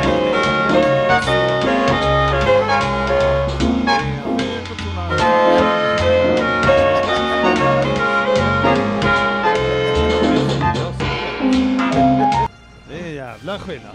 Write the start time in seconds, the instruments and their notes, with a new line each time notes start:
0.03 upright bass D#2, upright piano F#3 A#3 C#4 D#4 F4, saxophone section G#3 C#4 F4 C5, kick, ride
0.33 saxophone section F#3 C#4 D#4 A#4
0.43 upright bass D2, kick, hi-hat pedal, ride
0.68 upright piano F#3 A#3 C#4 D#4 F4, snare, ride
0.72 saxophone section A#3 D#4 F#4 C#5
0.82 upright bass C#2, kick, ride
0.96 upright bass A#1
1.08 upright bass F#1, trumpet section D#4 A#4 C#5 F#5, kick
1.22 upright bass C2, kick, hi-hat pedal, ride
1.26 saxophone section C#4 F#4 A#4 D#5
1.48 ride
1.61 upright bass A#1, upright piano G#3 A#3 C4 C#4 F4, kick, ride
1.66 saxophone section A#3 F4 G#4 C#5
1.87 kick, ride
1.92 saxophone section C#4 G#4 A#4 D#5
2.01 upright bass C#2, hi-hat pedal
2.28 saxophone section A#3 F4 C#5, ride
2.32 saxophone section G#4
2.41 upright bass G#1, saxophone section C#4, kick, ride
2.45 saxophone section G#3 F4 C5
2.60 saxophone section A4
2.67 saxophone section G#3 C#4 F4 A#4, trumpet section F4 A#4 C#5 G#5
2.80 upright bass C2, kick, hi-hat pedal, ride
3.07 saxophone section A#3 F4 G#4 C#5, ride
3.20 upright bass C#2, kick, ride
3.47 snare
3.59 upright bass D#2, upright piano G#3 A#3 C4 C#4 F4, kick, hi-hat pedal, ride
3.86 trumpet section F4 A#4 C#5 G#5
3.99 upright bass C#2, kick, ride
4.12 upright bass A#1
4.25 upright bass G#1, upright piano G#3 A#3 C4 C#4 F4
4.39 upright bass F#2, kick, hi-hat pedal, ride
4.65 ride
4.78 upright bass F2, kick, ride
5.08 saxophone section F#3 C4 D#4 A#4
5.18 upright bass A#2, saxophone section A3 D#4 F4 C5, trumpet section F4 C5 D#5 A5, kick, hi-hat pedal, ride
5.45 upright piano F3 A3 C4 D#4 F4
5.58 upright bass A2, saxophone section C4 F4 A4 D#5, kick, ride
5.97 upright bass F2, saxophone section A3 D#4 F4 C5, kick, hi-hat pedal, ride
6.24 upright piano F#3 A#3 C#4 D#4 F4
6.37 upright bass D#2, saxophone section F#3 C#4 D#4 A#4, kick, ride
6.63 saxophone section A#3 D#4 F#4 C#5, kick, ride
6.76 upright bass F#2, hi-hat pedal
7.03 saxophone section C#4, snare, ride
7.07 saxophone section F#4 A#4 D#5
7.16 upright bass D#2, kick, ride
7.42 upright piano F#3 A#3 C#4 D#4 F4, trumpet section F#4 C#5 D#5 A#5
7.56 upright bass C#2, saxophone section A#3 D#4 F#4 C#5, kick, hi-hat pedal, ride
7.82 saxophone section G#3 C#4 F4 C5, ride
7.96 upright bass A#1, saxophone section G#3 C#4 F4 A#4, kick, ride
8.22 saxophone section G#3 C#4 F4 C5, muted upright bass stroke
8.35 upright bass F#1, saxophone section G#3 C#4 F4 A#4, kick, hi-hat pedal, ride
8.62 saxophone section F3 A#3 C#4 G#4, upright piano G#3 A#3 C4 C#4 F4, trumpet section G#4 C#5 F5 A#5
8.75 upright bass G#1, kick, ride
9.02 saxophone section G#3 C#4 F4 A#4, kick, ride
9.15 upright bass A#1, hi-hat pedal
9.42 saxophone section F3 C4 D#4 A4, trumpet section F4 C5 D#5 A5, muted upright bass stroke
9.55 upright bass C2, kick, ride
9.94 upright bass D#2, hi-hat pedal
10.08 snare
10.21 upright piano F3 A3 C4 D#4 F4, snare
10.33 upright bass C#2, snare
10.48 snare
10.61 trumpet section F4 C5 D#5 A5, floor tom
10.73 upright bass C2, snare, hi-hat pedal
11.00 kick, crash
11.13 upright bass A#1, kick
11.40 upright piano G#3 C4 C#4
11.52 upright bass D#2, kick, hi-hat pedal, ride
11.78 trombone section C#3 G#3 A#3 F4, ride
11.91 upright bass C#2, upright piano C#3 G#3 C4 E5, kick, ride
11.96 upright piano F5
12.18 upright piano G#5, muted upright bass stroke
12.31 upright bass C2, upright piano A#5, kick, hi-hat pedal, ride